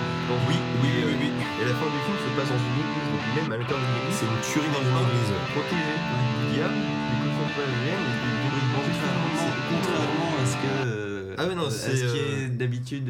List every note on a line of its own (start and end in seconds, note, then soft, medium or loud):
0.00 1.41 E2 medium
0.00 1.41 B2 medium
0.00 1.42 E3 medium
1.42 3.17 D3 medium
1.42 3.18 A3 medium
1.42 3.18 D4 loud
3.20 3.43 D3 medium
3.20 3.44 A3 medium
3.20 3.44 D4 medium
3.69 5.44 C3 medium
3.69 5.45 G3 medium
3.69 5.45 C4 medium
5.46 5.71 C3 medium
5.46 5.70 G3 medium
5.46 5.70 C4 medium
5.71 7.46 D3 medium
5.71 7.47 A3 medium
5.71 7.47 D4 medium
7.48 7.71 D3 medium
7.48 7.71 A3 medium
7.48 7.71 D4 medium
7.72 7.97 D3 loud
7.72 7.98 A3 medium
7.72 7.99 D4 loud
7.98 8.22 D3 medium
7.98 8.22 A3 medium
7.98 8.23 D4 loud
8.23 8.47 D3 loud
8.23 8.47 A3 loud
8.23 8.49 D4 medium
8.48 8.72 D3 medium
8.48 8.73 A3 medium
8.48 8.74 D4 medium
8.73 8.97 D3 medium
8.73 8.98 A3 loud
8.73 8.99 D4 loud
8.99 9.23 D3 loud
8.99 9.24 A3 loud
8.99 9.25 D4 loud
9.24 9.48 D3 loud
9.24 9.49 A3 loud
9.24 9.50 D4 loud
9.49 9.73 D3 medium
9.49 9.73 A3 medium
9.49 10.84 D4 medium
9.74 9.99 G2 loud
9.74 10.00 D3 loud
9.74 10.00 G3 loud
10.00 10.24 G2 medium
10.00 10.25 D3 medium
10.00 10.25 G3 loud
10.25 10.50 G2 loud
10.25 10.51 D3 loud
10.25 10.51 G3 loud
10.51 10.74 G2 medium
10.51 10.75 D3 medium
10.51 10.75 G3 medium
10.75 10.84 G2 loud
10.75 10.84 D3 loud
10.75 10.84 G3 loud